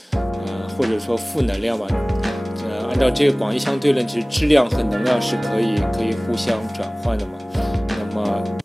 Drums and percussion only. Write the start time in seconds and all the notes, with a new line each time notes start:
0.12 kick, closed hi-hat
0.34 closed hi-hat
0.47 closed hi-hat
0.69 closed hi-hat
0.82 snare, clap, closed hi-hat
1.04 closed hi-hat
1.17 closed hi-hat
1.38 kick, closed hi-hat
1.54 closed hi-hat
1.74 closed hi-hat
1.88 kick, closed hi-hat
2.09 kick, closed hi-hat
2.23 snare, clap, closed hi-hat
2.45 closed hi-hat
2.60 closed hi-hat
2.80 closed hi-hat
2.94 kick, closed hi-hat
3.15 closed hi-hat
3.29 closed hi-hat
3.51 closed hi-hat
3.65 snare, clap, closed hi-hat
3.86 closed hi-hat
4.00 closed hi-hat
4.21 closed hi-hat
4.37 kick, closed hi-hat
4.57 closed hi-hat
4.71 kick, closed hi-hat
4.93 closed hi-hat
5.06 snare, clap, closed hi-hat
5.28 closed hi-hat
5.43 closed hi-hat
5.63 closed hi-hat
5.77 kick, closed hi-hat
5.98 closed hi-hat
6.12 closed hi-hat
6.34 closed hi-hat
6.47 snare, clap, closed hi-hat
6.69 closed hi-hat
6.83 closed hi-hat
7.03 kick, closed hi-hat
7.19 closed hi-hat
7.40 closed hi-hat
7.54 kick, closed hi-hat
7.74 kick, closed hi-hat
7.89 snare, clap, closed hi-hat
8.11 closed hi-hat
8.25 closed hi-hat
8.45 closed hi-hat